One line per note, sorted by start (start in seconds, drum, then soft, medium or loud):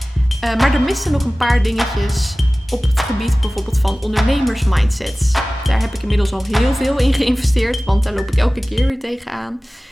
0.01 closed hi-hat medium
0.16 kick loud
0.31 open hi-hat medium
0.31 claves medium
0.46 closed hi-hat medium
0.61 kick loud
0.61 clap loud
0.61 closed hi-hat medium
0.76 claves soft
0.91 closed hi-hat medium
1.05 kick soft
1.05 open hi-hat medium
1.08 kick medium
1.10 kick medium
1.13 kick medium
1.15 kick medium
1.18 kick medium
1.18 closed hi-hat medium
1.43 claves medium
1.50 kick loud
1.50 closed hi-hat medium
1.65 closed hi-hat medium
1.69 closed hi-hat soft
1.72 closed hi-hat soft
1.76 clap loud
1.76 closed hi-hat soft
1.80 closed hi-hat medium
1.80 claves medium
1.83 closed hi-hat soft
1.87 closed hi-hat soft
1.91 kick soft
1.91 closed hi-hat soft
2.02 kick medium
2.09 kick medium
2.09 closed hi-hat medium
2.17 kick medium
2.24 open hi-hat medium
2.39 kick loud
2.39 closed hi-hat medium
2.39 claves medium
2.54 closed hi-hat soft
2.69 open hi-hat medium
2.84 kick loud
2.84 closed hi-hat medium
2.84 claves medium
2.98 clap loud
2.98 closed hi-hat medium
3.03 closed hi-hat medium
3.08 closed hi-hat soft
3.28 kick loud
3.28 closed hi-hat medium
3.43 closed hi-hat soft
3.43 claves medium
3.58 closed hi-hat medium
3.73 kick loud
3.88 closed hi-hat medium
3.88 claves medium
4.02 closed hi-hat soft
4.17 kick loud
4.17 clap loud
4.17 closed hi-hat medium
4.47 closed hi-hat medium
4.62 kick loud
4.62 open hi-hat medium
4.77 kick loud
4.77 closed hi-hat medium
5.06 open hi-hat medium
5.06 claves soft
5.21 kick loud
5.21 closed hi-hat soft
5.36 clap loud
5.36 closed hi-hat medium
5.66 kick loud
5.66 closed hi-hat medium
5.66 claves medium
5.81 open hi-hat medium
5.96 closed hi-hat medium
6.10 kick loud
6.10 claves medium
6.25 closed hi-hat medium
6.40 closed hi-hat soft
6.45 closed hi-hat soft
6.50 closed hi-hat soft
6.55 kick loud
6.55 clap loud
6.55 closed hi-hat medium
6.60 closed hi-hat soft
6.65 closed hi-hat soft
6.85 closed hi-hat medium
6.99 kick loud
6.99 open hi-hat medium
7.14 closed hi-hat medium
7.14 claves medium
7.44 kick loud
7.44 open hi-hat medium
7.59 closed hi-hat medium
7.74 closed hi-hat medium
7.74 claves medium
7.89 kick loud
8.03 closed hi-hat medium
8.18 closed hi-hat soft
8.18 claves soft
8.33 kick loud
8.33 closed hi-hat medium
8.63 closed hi-hat medium
8.78 kick medium
8.78 closed hi-hat soft
8.78 claves medium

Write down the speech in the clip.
Uh, maar er misten nog een paar dingetjes op het gebied bijvoorbeeld van ondernemersmindsets. Daar heb ik inmiddels al heel veel in geïnvesteerd, want daar loop ik elke keer weer tegenaan.